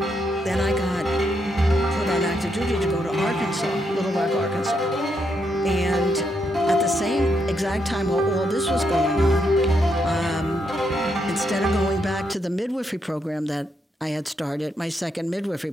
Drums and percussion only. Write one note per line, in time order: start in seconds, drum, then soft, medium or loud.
0.01 tabla na medium
0.27 tabla na medium
0.53 tabla tin medium
0.53 tabla ge medium
1.05 tabla tin medium
1.05 tabla ge medium
1.57 tabla tin medium
1.57 tabla ge medium
1.84 tabla na medium
2.10 tabla te medium
2.22 tabla te medium
2.35 tabla ke medium
2.48 tabla te medium
2.61 tabla tin medium
2.61 tabla ge medium
3.12 tabla tin medium
3.38 tabla na medium
3.63 tabla tin medium
3.89 tabla na medium
4.15 tabla tin medium
4.41 tabla na medium
4.66 tabla na medium
5.17 tabla tin medium
5.17 tabla ge medium
5.43 tabla na medium
5.55 tabla ke medium
5.68 tabla tin medium
5.68 tabla ge medium
5.93 tabla na medium
6.18 tabla te medium
6.30 tabla te medium
6.43 tabla ke medium
6.55 tabla te medium
6.68 tabla te medium
6.80 tabla te medium
6.94 tabla ke medium
7.06 tabla te medium
7.18 tabla tin loud
7.18 tabla ge loud
7.69 tabla tin medium
7.69 tabla ge medium
7.93 tabla na medium
8.06 tabla ke medium
8.18 tabla na medium
8.43 tabla na medium
8.68 tabla tin medium
8.68 tabla ge medium
8.93 tabla na medium
9.17 tabla tin medium
9.17 tabla ge medium
9.42 tabla na medium
9.67 tabla tin medium
9.67 tabla ge medium
9.92 tabla na medium
10.05 tabla ke medium
10.17 tabla te medium
10.29 tabla te medium
10.42 tabla ke medium
10.54 tabla te medium
10.66 tabla te medium
10.90 tabla ke medium
11.16 tabla na medium
11.40 tabla na medium
11.64 tabla na loud
11.64 tabla ge loud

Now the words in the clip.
then I got put on active duty to go to Arkansas, Little Rock, Arkansas. And at the same exact time while all this was going on, um, instead of going back to the midwifery program that I had started, my second midwifery